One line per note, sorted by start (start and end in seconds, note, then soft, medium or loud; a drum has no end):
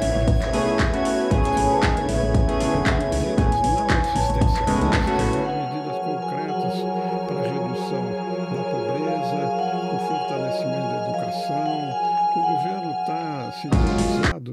0.00 0.11 A1 medium
0.00 5.41 E4 medium
0.00 5.41 B4 medium
0.00 5.41 C#5 medium
0.00 5.46 C#5 medium
0.00 0.78 E5 loud
0.00 5.46 G#6 medium
0.00 closed hi-hat medium
0.00 open hi-hat loud
0.16 0.60 A1 medium
0.28 kick loud
0.28 closed hi-hat medium
0.42 snare medium
0.42 clap soft
0.42 closed hi-hat soft
0.53 0.90 A3 medium
0.53 0.90 B3 medium
0.53 0.90 C#4 medium
0.53 0.90 G#4 loud
0.53 closed hi-hat medium
0.53 open hi-hat loud
0.67 snare soft
0.79 1.32 E5 medium
0.79 kick loud
0.79 snare loud
0.79 clap loud
0.79 closed hi-hat medium
0.93 1.28 A3 medium
0.93 1.28 B3 medium
0.93 1.28 C#4 medium
0.93 1.29 F#4 medium
0.93 closed hi-hat soft
0.93 closed hi-hat medium
1.05 closed hi-hat medium
1.05 open hi-hat loud
1.19 closed hi-hat soft
1.30 1.49 A1 loud
1.30 2.45 A3 medium
1.30 2.45 B3 medium
1.30 2.45 C#4 medium
1.30 2.46 G#4 loud
1.30 1.72 G#5 loud
1.30 kick loud
1.30 closed hi-hat medium
1.45 snare soft
1.45 closed hi-hat medium
1.57 1.66 A1 medium
1.57 closed hi-hat medium
1.57 open hi-hat loud
1.71 1.83 A5 loud
1.83 1.94 G#5 loud
1.83 kick loud
1.83 snare loud
1.83 clap loud
1.83 closed hi-hat medium
1.97 closed hi-hat soft
1.97 closed hi-hat medium
2.08 2.18 A1 loud
2.08 2.82 E5 medium
2.08 closed hi-hat medium
2.08 open hi-hat loud
2.23 2.67 A1 medium
2.34 kick loud
2.34 closed hi-hat medium
2.48 3.35 A3 medium
2.48 3.35 B3 medium
2.48 3.35 C#4 medium
2.48 3.36 G#4 medium
2.48 closed hi-hat soft
2.48 closed hi-hat medium
2.60 snare medium
2.60 closed hi-hat medium
2.60 open hi-hat medium
2.74 2.82 E1 medium
2.74 closed hi-hat soft
2.80 2.86 F#5 medium
2.86 3.39 E5 loud
2.86 kick loud
2.86 clap loud
2.86 closed hi-hat medium
3.00 closed hi-hat medium
3.12 3.21 C#2 medium
3.12 closed hi-hat medium
3.12 open hi-hat medium
3.26 closed hi-hat soft
3.37 3.56 A1 loud
3.37 3.49 A3 medium
3.37 3.49 B3 medium
3.37 3.49 C#4 medium
3.37 3.49 G#4 medium
3.37 4.18 G#5 loud
3.37 kick loud
3.37 closed hi-hat medium
3.52 snare soft
3.52 closed hi-hat medium
3.63 3.73 A1 medium
3.63 closed hi-hat medium
3.63 open hi-hat loud
3.78 closed hi-hat soft
3.89 kick loud
3.89 snare loud
3.89 clap loud
3.89 closed hi-hat medium
4.04 snare soft
4.04 closed hi-hat medium
4.15 4.25 A1 loud
4.15 5.15 A5 loud
4.15 closed hi-hat medium
4.15 open hi-hat loud
4.30 4.67 A1 medium
4.30 closed hi-hat soft
4.41 kick loud
4.41 closed hi-hat medium
4.55 clap soft
4.55 closed hi-hat soft
4.55 closed hi-hat medium
4.67 4.76 E1 loud
4.67 5.04 G#3 loud
4.67 5.04 A3 medium
4.67 5.04 B3 medium
4.67 5.04 C#4 medium
4.67 open hi-hat medium
4.67 open hi-hat loud
4.81 4.89 C#2 medium
4.81 snare soft
4.81 closed hi-hat soft
4.93 kick loud
4.93 snare loud
4.93 clap loud
4.93 closed hi-hat medium
5.07 5.42 A3 medium
5.07 5.42 B3 medium
5.07 5.42 C#4 medium
5.07 5.42 F#4 loud
5.07 closed hi-hat medium
5.19 5.28 A1 loud
5.19 closed hi-hat medium
5.19 open hi-hat loud
5.33 closed hi-hat soft
5.45 13.68 F3 medium
5.45 13.68 F#3 medium
5.45 13.68 G#4 medium
5.45 13.68 A#4 medium
5.45 13.68 C#5 medium
5.45 6.25 F#5 medium
5.45 13.74 G#5 medium
5.45 13.74 F6 medium
5.45 closed hi-hat medium
5.59 closed hi-hat medium
5.97 closed hi-hat medium
6.11 closed hi-hat soft
6.22 6.34 G#5 medium
6.48 7.22 F#5 medium
6.48 closed hi-hat medium
6.62 closed hi-hat medium
7.00 closed hi-hat medium
7.14 closed hi-hat medium
7.52 closed hi-hat medium
7.66 closed hi-hat medium
8.03 closed hi-hat medium
8.18 closed hi-hat medium
8.55 closed hi-hat medium
8.69 closed hi-hat soft
9.07 9.60 F5 medium
9.07 closed hi-hat medium
9.21 closed hi-hat soft
9.59 10.00 F#5 loud
9.59 closed hi-hat medium
9.73 closed hi-hat soft
9.99 10.11 G#5 loud
10.10 10.22 F#5 loud
10.10 closed hi-hat medium
10.25 closed hi-hat soft
10.36 11.16 D#5 medium
10.62 closed hi-hat medium
10.76 closed hi-hat soft
11.14 11.67 F5 medium
11.14 closed hi-hat medium
11.28 closed hi-hat soft
11.66 11.92 F#5 loud
11.66 closed hi-hat medium
11.80 closed hi-hat medium
11.91 12.16 G#5 medium
12.17 12.44 G#5 loud
12.17 closed hi-hat medium
12.32 closed hi-hat soft
12.43 13.17 F#5 medium
12.69 closed hi-hat medium
12.83 closed hi-hat soft
13.09 closed hi-hat soft
13.21 closed hi-hat medium
13.35 closed hi-hat soft
13.71 13.90 F#1 loud
13.71 14.32 F#3 medium
13.71 14.32 G#3 medium
13.71 14.32 A#3 medium
13.71 14.32 F4 loud
13.71 14.32 D#5 medium
13.71 14.32 D#6 medium
13.71 kick loud
13.71 closed hi-hat medium
13.71 crash loud
13.71 impact medium
13.87 snare soft
13.87 closed hi-hat medium
13.98 14.07 F#1 medium
13.98 closed hi-hat medium
13.98 open hi-hat loud
14.24 kick loud
14.24 snare loud
14.24 clap loud
14.24 closed hi-hat medium